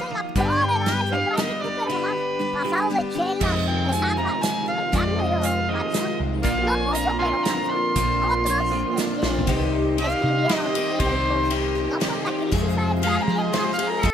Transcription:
Already playing: D#3 A#3 F4 G4 F5 D#6
0.11 D#3 F3
0.36 G2 D3 G3 B3 D4 G4 B4 D5 G5 D6, kick, closed hi-hat
0.61 G2 D3 G5
0.86 G2 D3 G3 B3 D4 G4, snare, closed hi-hat
1.12 G2 D3 G3 B3 D4 G4 F5
1.36 G2 D3 G3 B3 D4 D#5, snare, closed hi-hat
1.41 G4
1.62 G2 D3 B3 D4 G4 D5
1.66 G3
1.88 G2 D3 G3 B3 D4 G4 B4
2.14 G2 D3
2.39 G2 D3 G3 B3 D4 G4
2.64 G2 D3 G3 B3 D4 G4
2.88 G2 D3 G3 B3 D4
2.92 G4
3.14 G2 D3 G3 B3 D4 G4
3.40 F2 C3 D#3 G#3 C4 F4 D#5, kick, crash
3.68 G5
3.92 D#3 G#3 C4 F4 G#5, closed hi-hat
4.17 F2 C3 D#3 G#3 C4 F4 A#5
4.41 D#3 G#3 C4 F4 G#5, snare, closed hi-hat
4.66 D#3 G#3 C4 F4 F5
4.92 F2 C3 D#3 G#3 C4 F4 D5, kick, closed hi-hat
5.21 D#5
5.41 D#3 G#3 C4 F4, closed hi-hat
5.46 F5
5.68 F2 C3 D#3 G#3 C4 F4 D#5
5.92 D#3 G#3 C4 F4, snare, closed hi-hat
6.20 C2
6.43 A#1 A#2 D3 F3 A#3 C4 D4 F4 A#4 D5 F5 C6, kick, closed hi-hat
6.69 G#5
6.93 F3 C4 D4 F4 A#5, closed hi-hat
7.19 A#2 D3 A#3 C4 F4 F5 G#5 C6
7.45 F3 C4 D4 F4 A#5, snare, closed hi-hat
7.71 C6
7.96 A#1 A#2 D3 F3 A#3 C4 D4 F4, kick, closed hi-hat
8.46 F3 C4 D4 F4, closed hi-hat
8.71 A#2 D3 A#3 C4 F4
8.97 F3 C4 D4 F4, snare, closed hi-hat
9.22 A#1 C4 D4 F4, snare
9.39 floor tom
9.47 C2 C3 D#3 G3 C4 D#4 G4 D#5 C6, kick, ride
9.97 C3 D#3 G3 C4 D#4 F5, ride
10.01 G4
10.24 C3
10.49 D#3 G3 C4 D#4 G4 D#5, snare, ride
10.64 D#5
10.75 G3 C4 D#4 G4, ride
11.00 C2 C3 D#3 G3 C4 D#4 G4 C5, kick, ride
11.49 C3 D#3 G3 C4 D#4 G4, ride
11.75 C4 D#4 G4
12.00 D#3 G3 C4 D#4 G4, snare, ride
12.26 G3 C4 D#4 G4
12.52 F2 C3 F3 G#3 C4 G#4 F5, kick, ride
13.02 F2 C3 F3 G#3 C4 G#4 F5, ride
13.22 A#5
13.28 F3 G#3 C4 G#4
13.38 D#5
13.53 F3 G#3 C4 G#4 C5, snare, ride
13.73 F5
13.79 F3 G#3 C4 G#4, ride
13.90 A#5
14.03 F2 C3 F3 G#3 C4 G#4 D#5, kick, ride

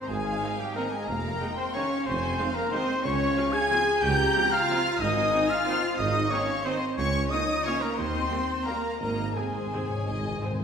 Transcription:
Already playing: C4 C5 C6
0.04 A#5
0.09 G#1 G#3 G#4 F5 G#5
0.42 D#3 C4 D#4
0.58 G3 G4 G5
0.76 D#3 A#3 C4 D#4 A#4 D#5 A#5
0.92 G#3 G#4 G#5
1.07 F1 A#3 A#4 F5 A#5
1.41 D#3 G#3 D#4 G5
1.56 C4 C5 C6
1.74 D#3 G#3 C#4 D#4 C#5 F5 C#6
2.06 F1 C4 C5 G#5 C6
2.38 D#3 G#3 D#4 F5
2.54 A#3 A#4 A#5
2.70 D#3 G#3 C4 D#4 C5 D#5 C6
3.02 C#2 C#4 C#5 C#6
3.35 F3 C4 F4 F5
3.53 G#4 G#5 G#6
3.70 F3 C4 F4 G#5
4.01 C#2 G4 G5 A#5 G6
4.35 F3 C4 F4
4.51 F4 F5 F6
4.69 F3 C4 F4
5.00 G#1 D#4 D#5 G#5 D#6
5.34 D#3 C4 D#4
5.50 F4 F5 F6
5.66 D#3 C4 D#4 C5
5.97 G#1 D#4 D#5 D#6
6.30 D#3 C4 C#4 D#4 C#5 F5 C#6
6.64 D#3 C4 D#4 C5 D#5 C6
6.96 C#2 C#4 C#5 C#6
7.30 F3 A#3 D#4 F4 D#5 D#6
7.64 F3 A#3 C#4 F4 C#5 F5 C#6
7.81 A#3 A#4 A#5
7.96 D#2 C4 C5 D#5 C6
8.29 G3 A#3 G4 G5
8.64 G3 A#3 G4 A#4 F5 A#5
8.99 G#1 G#2 A#3 A#4 D#5 A#5
9.08 G#2
9.16 G#2
9.24 G#2
9.32 G#2 D#3 G#3 C4 G#4 C5 G#5
9.41 G#2
9.50 G#2
9.58 G#2
9.66 G#2
9.73 G#2 D#3 C4 G#4
9.83 G#2
9.90 G#2 C#5
9.98 G#2
10.06 G#1 G#2 D#5
10.13 G#2
10.20 G#2
10.28 G#2
10.35 G#2
10.42 G#2 D#3 C4 G#4 C5
10.51 G#2
10.59 G#2

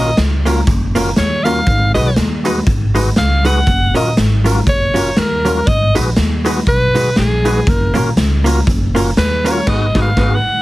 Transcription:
Already playing: A#1 F4 F#4 A#4 D#5
0.17 C#2, snare, closed hi-hat
0.45 A#3 C#4 F4 F#4 A#4, closed hi-hat
0.67 F#1, kick, closed hi-hat
0.95 A#3 C#4 F4 F#4 A#4, closed hi-hat
1.16 D#2 F#4 A#4 C#5, snare, closed hi-hat
1.44 A#3 C#4 F4 F#4 A#4 F5, closed hi-hat
1.66 G#1, kick, closed hi-hat
1.94 B1 G#3 D#4 F#4 G#4 B4 D#5, closed hi-hat
2.16 D#2, snare, closed hi-hat
2.44 G#3 D#4 F#4 G#4 B4, closed hi-hat
2.67 G#1, kick, closed hi-hat
2.94 G#3 D#4 F#4 G#4 B4, closed hi-hat
3.16 C#2 G#4 B4 F5, snare, closed hi-hat
3.44 G#3 D#4 F#4 G#4 B4 F#5, closed hi-hat
3.67 F#1, kick, closed hi-hat
3.94 A#1 F#3 C#4 F4 F#4 A#4 D#5, closed hi-hat
4.17 G#1, snare, closed hi-hat
4.44 F#3 C#4 F4 F#4 A#4, closed hi-hat
4.67 F#1 C#5, kick, closed hi-hat
4.94 F#3 C#4 F4 F#4 A#4, closed hi-hat
5.17 D#2 F#4 A#4, snare, closed hi-hat
5.44 F#3 C#4 F4 F#4 A#4, closed hi-hat
5.67 G#1 D#5, kick, closed hi-hat
5.94 A#1 G#3 D#4 F#4 G#4 B4, closed hi-hat
6.16 D#2, snare, closed hi-hat
6.44 G#3 D#4 F#4 G#4 B4, closed hi-hat
6.67 B1 B4, kick, closed hi-hat
6.95 G#3 D#4 F#4 G#4 B4, closed hi-hat
7.16 A#1 G#4 B4, snare, closed hi-hat
7.44 G#3 D#4 F#4 G#4 B4, closed hi-hat
7.67 F#1 A#4, kick, closed hi-hat
7.94 A#1 A#3 C#4 F4 F#4 A#4, closed hi-hat
8.17 C#2, snare, closed hi-hat
8.44 A#3 C#4 F4 F#4 A#4, closed hi-hat
8.67 F#1, kick, closed hi-hat
8.95 A#3 C#4 F4 F#4 A#4, closed hi-hat
9.17 D#2 F#4 A#4 B4, snare, closed hi-hat
9.44 A#3 C#4 F4 F#4 A#4, closed hi-hat
9.52 C#5
9.67 G#1 B3 D#4 F#4 G#4 B4 D#5, kick, snare, crash
9.95 G#1 B3 D#4 F#4 G#4 B4, kick, snare
10.02 F5
10.17 G#1 B3 D#4 F#4 G#4 B4, kick, snare
10.35 F#5

